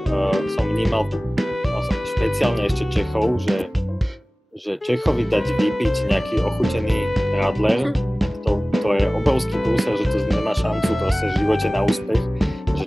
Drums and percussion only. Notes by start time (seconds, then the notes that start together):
0.06 kick, closed hi-hat
0.33 finger snap, snare, closed hi-hat
0.46 snare
0.59 kick, closed hi-hat
0.85 kick, snare, closed hi-hat
1.11 closed hi-hat
1.38 finger snap, snare, closed hi-hat
1.64 kick, closed hi-hat
1.91 kick, snare, closed hi-hat
2.17 kick, closed hi-hat
2.43 finger snap, snare, closed hi-hat
2.69 kick, closed hi-hat
2.96 kick, snare, closed hi-hat
3.21 closed hi-hat
3.48 finger snap, snare, closed hi-hat
3.75 kick, closed hi-hat
4.01 kick, crash
5.06 kick, snare, crash
5.32 closed hi-hat
5.45 closed hi-hat
5.59 snare, closed hi-hat
5.85 kick, closed hi-hat
5.98 closed hi-hat
6.11 kick, snare, closed hi-hat
6.37 kick, closed hi-hat
6.63 snare, closed hi-hat
6.77 snare
6.90 kick, closed hi-hat
7.16 kick, snare, closed hi-hat
7.42 closed hi-hat
7.55 closed hi-hat
7.69 snare, closed hi-hat
7.95 kick, closed hi-hat
8.21 kick, snare, closed hi-hat
8.47 kick, closed hi-hat
8.74 snare, closed hi-hat
9.00 kick, closed hi-hat
9.26 kick, snare, closed hi-hat
9.52 closed hi-hat
9.65 closed hi-hat
9.79 finger snap, snare, closed hi-hat
10.05 kick, closed hi-hat
10.18 closed hi-hat
10.31 kick, snare, closed hi-hat
10.57 kick, closed hi-hat
10.84 finger snap, snare, closed hi-hat
10.97 snare
11.09 kick, closed hi-hat
11.36 kick, snare, closed hi-hat
11.62 closed hi-hat
11.74 closed hi-hat
11.88 finger snap, snare, closed hi-hat
12.15 kick, closed hi-hat
12.41 kick, snare, closed hi-hat
12.67 kick, closed hi-hat